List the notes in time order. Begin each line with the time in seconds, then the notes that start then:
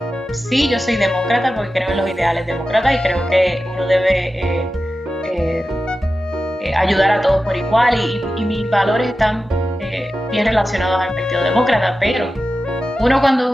Already playing: A#1 C#4 F4 A#4 D#5
0.12 C#5
0.29 A#1 A#4
0.45 G#4
0.61 F2 C#4 F4 A#4
0.75 C#5
0.92 A#1
1.24 C#4 F4 A#4
1.56 A#1
1.87 F2 C#4 F4 A#4
2.18 A#1 A#4
2.34 C5
2.50 C#4 F4 A#4 C#5
2.66 D#5
2.82 A#1 F5
3.14 F2 C#4 F4 A#4
3.30 D#5
3.46 A#1 C#5
3.78 C#4 F4 A#4
4.10 A#1
4.42 F2 C#4 F4 A#4 F5
4.58 C#5
4.74 D#2 A#4
5.06 D#4 F#4 A#4 C#5
5.23 D#5
5.37 D#2 D#5
5.68 A#1 D#4 F#4 A#4
5.87 F#5
6.02 D#2 D#5
6.32 D#4 F#4 A#4
6.66 D#2
6.96 A#1 D#4 F#4 A#4
7.28 A#1 C#5
7.44 D#5
7.59 C#4 F4 A#4
7.81 C5
7.92 A#1 A#4
8.22 F2 C#4 F4 G#4 A#4
8.39 A#4
8.55 A#1
8.85 C#4 F4 G#4
9.19 A#1
9.50 F2 C#4 F4 A#4 C#5
9.81 A#1 C#5
9.97 D#5
10.13 C#4 F4 A#4
10.29 C#5
10.44 A#1 A#4
10.60 G#4
10.76 F2 C#4 F4 A#4
10.91 C#5
11.09 A#1
11.41 C#4 F4 A#4
11.72 A#1
12.04 F2 C#4 F4 G#4
12.33 A#1 A#4
12.65 C#4 F4 A#4 C#5
12.81 D#5
12.97 A#1 F5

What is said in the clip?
sí, yo soy demócrata porque creo en los ideales demócratas y creo que uno debe eh, eh, eh, ayudar a todos por igual y, mis valores están bien relacionados al Partido Demócrata, pero uno cuando